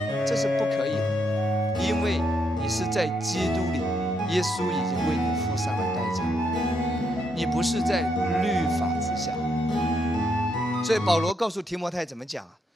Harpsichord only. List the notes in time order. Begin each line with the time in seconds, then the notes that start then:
0.10 C#3
0.93 G#2
1.75 E2 C#4 E4 G#4
2.57 A2
3.34 B3 E4 G#4
3.39 E2
3.79 F#2
4.19 G#2
4.58 F#2
4.95 A3 C#4 A4
4.99 E2
5.38 G#2
5.78 F#2
6.18 E2
6.53 A3 B3 B4
6.58 D#2
6.98 C#2
7.37 D#2
7.76 E2
8.16 F#2
8.56 E2
8.95 C#2
9.35 D#2
9.69 G#3 B3 B4
9.74 E2
10.14 G#2
10.54 B2
10.94 G#2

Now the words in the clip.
这是不可以的，因为你是在基督里，耶稣已经为你付上了代价，你不是在律法之下。所以保罗告诉提摩太怎么讲啊？